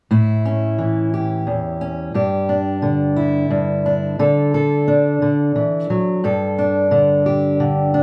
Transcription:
0.11 1.47 A2 medium
0.11 1.13 E4 medium
0.45 1.80 C#4 soft
0.79 2.11 E3 soft
1.14 2.11 G4 soft
1.47 2.14 E2 soft
1.81 2.11 C#4 soft
2.14 3.49 G2 medium
2.14 3.16 G4 soft
2.49 3.85 D4 soft
2.82 4.18 D3 medium
3.16 4.19 E4 soft
3.50 4.15 G2 medium
3.86 4.88 D4 soft
4.19 5.21 D3 medium
4.19 4.54 A4 medium
4.54 6.24 A4 medium
4.88 6.20 D4 medium
5.22 5.55 D3 medium
5.56 5.90 E3 soft
5.90 6.24 F#3 medium
6.24 8.02 G2 medium
6.24 7.25 A4 medium
6.58 7.93 D4 soft
6.91 7.59 D3 medium
7.26 8.02 G4 soft
7.60 8.02 D3 medium
7.94 8.02 D4 soft

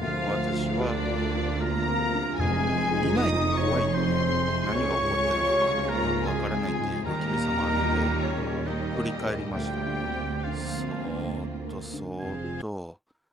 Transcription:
0.01 2.34 D2 medium
0.01 2.39 D2 medium
0.01 4.68 C3 medium
0.01 0.77 F3 loud
0.01 4.68 F3 medium
0.01 0.51 F4 loud
0.01 2.35 F4 medium
0.01 2.35 A#4 medium
0.01 0.77 F5 loud
0.01 0.51 F5 loud
0.27 0.69 D3 medium
0.53 0.95 F4 medium
0.79 1.61 D3 medium
0.79 1.62 D4 medium
0.79 1.06 G4 medium
0.79 1.62 D5 loud
0.79 1.61 D5 loud
1.06 1.50 F4 medium
1.34 1.77 D3 medium
1.60 2.22 A#3 loud
1.60 2.03 F4 medium
1.60 2.42 A#4 loud
1.60 2.41 A#5 loud
1.60 2.39 A#5 loud
1.89 2.29 C4 medium
2.14 2.40 D3 medium
2.37 4.68 F1 loud
2.37 3.51 F2 loud
2.37 4.68 F2 loud
2.37 3.15 G#3 loud
2.37 4.69 D#4 loud
2.37 7.03 G#4 medium
2.37 3.17 G#4 loud
2.37 3.14 G#5 loud
2.37 3.19 G#5 loud
2.41 4.69 F2 medium
2.68 3.08 C3 medium
2.92 3.33 D#4 medium
3.15 3.55 D#4 loud
3.15 3.43 F4 medium
3.15 3.59 D#5 loud
3.15 3.54 D#6 loud
3.15 3.57 D#6 loud
3.44 3.84 D#4 medium
3.53 3.93 C#6 loud
3.53 3.95 C#6 loud
3.57 3.96 C#5 loud
3.57 3.95 C#5 loud
3.69 4.10 C3 medium
3.92 4.72 C4 loud
3.92 4.36 D#4 medium
3.92 4.71 C5 loud
3.92 4.71 C6 loud
3.92 4.74 C6 loud
4.21 4.62 C4 medium
4.48 4.73 C3 medium
4.70 7.02 C#2 loud
4.70 7.03 C3 loud
4.70 7.03 F3 loud
4.70 7.03 F4 medium
4.70 5.90 C#5 loud
4.70 5.88 C#5 loud
4.70 5.88 C#6 loud
4.75 7.04 C#2 medium
5.00 5.41 G#2 medium
5.26 5.66 F4 medium
5.51 5.76 G4 medium
5.76 6.17 F4 medium
5.87 6.28 A#3 loud
5.87 6.29 A#4 loud
5.87 6.27 A#5 loud
5.87 6.29 A#5 loud
6.02 6.43 G#2 medium
6.24 7.06 G#3 medium
6.24 6.69 F4 medium
6.24 7.05 G#4 medium
6.24 7.04 G#5 loud
6.24 7.05 G#5 medium
6.53 6.95 C4 medium
6.80 7.06 G#2 medium
7.04 9.51 D#2 medium
7.04 8.63 G3 loud
7.04 8.22 A#3 loud
7.04 8.63 A#3 loud
7.04 8.63 D#4 medium
7.04 8.63 G4 medium
7.04 8.26 A#4 loud
7.04 8.22 A#5 loud
7.04 7.98 A#5 loud
7.32 7.74 A#2 medium
7.59 8.01 D#4 medium
7.84 8.11 F4 medium
8.11 8.55 D#4 medium
8.22 8.67 C#3 medium
8.22 8.69 C#4 medium
8.22 8.66 C#5 loud
8.22 8.67 C#5 medium
8.37 8.83 A#2 medium
8.65 9.37 D#3 medium
8.65 9.53 G3 medium
8.65 9.53 A#3 medium
8.65 9.09 D#4 medium
8.65 9.24 D#4 medium
8.65 9.14 D#4 medium
8.65 9.53 G4 medium
8.65 9.23 D#5 medium
8.65 9.54 D#5 medium
8.95 9.43 A#3 medium
9.10 9.55 C#4 medium
9.25 9.55 A#2 soft
9.52 11.94 D2 medium
9.52 11.95 D2 medium
9.52 12.16 D2 medium
9.52 10.42 G3 medium
9.52 10.43 A#3 medium
9.52 10.44 C4 medium
9.52 10.44 F4 medium
9.52 10.45 G4 loud
9.52 10.41 G5 loud
9.52 10.45 G5 medium
9.86 10.33 D3 medium
10.15 10.63 C4 medium
10.42 11.96 A#3 medium
10.42 11.96 C4 medium
10.42 11.33 F4 medium
10.42 11.96 F4 medium
10.42 11.32 F5 medium
10.42 11.33 F5 medium
10.47 11.35 F3 medium
10.47 10.75 D4 soft
10.77 11.23 C4 medium
11.06 11.52 D3 soft
11.34 11.81 C4 medium
11.64 12.10 A#3 soft
11.93 12.21 D3 soft
12.20 12.62 F1 medium
12.20 12.62 F2 medium
12.20 12.59 C4 medium
12.20 12.62 G#4 medium
12.20 12.62 C5 medium
12.20 12.62 F5 medium
12.20 12.62 G#5 loud
12.44 12.62 F4 soft

